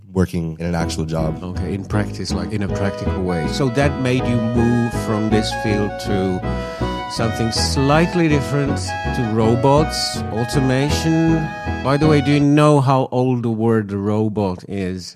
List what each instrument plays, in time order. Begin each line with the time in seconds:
0.79 double bass E2, nylon-string guitar B2 E3 G#3 B3 E4
1.17 double bass B1, nylon-string guitar B2 E3 G#3 B3 E4
1.55 double bass E2, nylon-string guitar B2 E3 G#3 B3 E4
1.74 double bass F#1
1.92 double bass G#1, nylon-string guitar D#3 G#3 B3 D#4 G#4
2.29 double bass D#2, nylon-string guitar D#3 G#3 B3 D#4 G#4
2.68 double bass G#1, nylon-string guitar D#3 G#3 B3 D#4 G#4, violin B4, bandoneon D#5
3.05 double bass E2, nylon-string guitar B2 E3 G#3 B3 E4, bandoneon B3 E4 G#4 E5, violin B4
3.27 violin B4, bandoneon F#5
3.43 double bass B1, nylon-string guitar B2 E3 G#3 B3 E4, bandoneon B3 E4 G#4
3.63 violin B4, bandoneon E5
3.81 double bass E2, nylon-string guitar B2 E3 G#3 B3 E4, bandoneon B3 E4 G#4
4.00 double bass F#1
4.14 violin C#5, bandoneon E5
4.18 double bass G#1, nylon-string guitar D#3 G#3 B3 D#4 G#4, bandoneon B3 D#4 G#4, violin B4
4.22 bandoneon D#5
4.55 double bass D#2, nylon-string guitar D#3 G#3 B3 D#4 G#4, bandoneon B3 D#4 G#4 G#5, violin D#5
4.93 double bass G#1, nylon-string guitar D#3 G#3 B3 D#4 G#4, bandoneon B3 D#4 G#4 E5, violin B4
5.30 double bass A#1, bandoneon A#3 C#4 F#4 F#5, nylon-string guitar A#3 C#4 F#4, violin C#5
5.51 violin C#5, bandoneon G#5
5.67 double bass A#1, bandoneon A#3 C#4 F#4, nylon-string guitar A#3 C#4 F#4
5.88 violin C#5, bandoneon F#5
6.04 double bass A#1, bandoneon A#3 C#4 F#4, nylon-string guitar A#3 C#4 F#4
6.23 double bass A1
6.42 double bass B1, nylon-string guitar B2 E3 G#3 B3 E4, bandoneon G#3 B3 E4 E5, violin B4
6.79 double bass B1, nylon-string guitar B2 F#3 B3 D#4 F#4, bandoneon F#3 B3 D#4 B5, violin F#5
7.17 double bass F#1, nylon-string guitar B2 F#3 B3 D#4 F#4, bandoneon F#3 B3 D#4 F#5, violin D#5
7.36 double bass D2
7.55 double bass E2, nylon-string guitar B2 E3 G#3 B3 E4, bandoneon G#3 B3 E4 G#5, violin E5
7.76 violin E5, bandoneon A5
7.92 double bass B1, nylon-string guitar B2 E3 G#3 B3 E4, bandoneon G#3 B3 E4
8.12 violin E5, bandoneon G#5
8.30 double bass E2, nylon-string guitar B2 E3 G#3 B3 E4, bandoneon G#3 B3 E4 E5, violin B4
8.67 double bass F#1, nylon-string guitar C#3 E3 A#3 C#4 F#4, bandoneon F#3 A#3 E4 F#5, violin C#5
8.85 violin E5, bandoneon G#5
9.04 double bass C#2, nylon-string guitar C#3 E3 A#3 C#4 F#4, bandoneon F#3 A#3 E4
9.23 violin D#5, bandoneon F#5
9.41 double bass F#1, nylon-string guitar C#3 E3 A#3 C#4 F#4, bandoneon F#3 A#3 E4 E5, violin C#5
9.77 double bass B1, nylon-string guitar B2 D#3 A3 B3 F#4, bandoneon A3 B3 D#4 F#5, violin D#5
10.14 double bass F#1, nylon-string guitar B2 D#3 A3 B3 F#4, bandoneon A3 B3 D#4
10.34 violin D#5, bandoneon G#5
10.52 double bass B1, nylon-string guitar B2 D#3 A3 B3 F#4, bandoneon A3 B3 D#4
10.80 violin F#5, bandoneon A5
10.89 double bass E2, nylon-string guitar B2 E3 G#3 B3 E4, bandoneon G#3 B3 E4 G#5, violin E5
11.27 double bass B1, nylon-string guitar B2 E3 G#3 B3 E4, bandoneon G#3 B3 E4
11.48 violin D#5
11.65 double bass E2, nylon-string guitar B2 E3 G#3 B3 E4, bandoneon G#3 B3 E4, violin E5
11.85 violin G#5
12.03 double bass F#1, nylon-string guitar C#3 F#3 A3 C#4 F#4, bandoneon A3 C#4 F#4, violin F#5
12.32 violin E5
12.40 double bass C#2, nylon-string guitar C#3 F#3 A3 C#4, bandoneon A3 C#4 F#4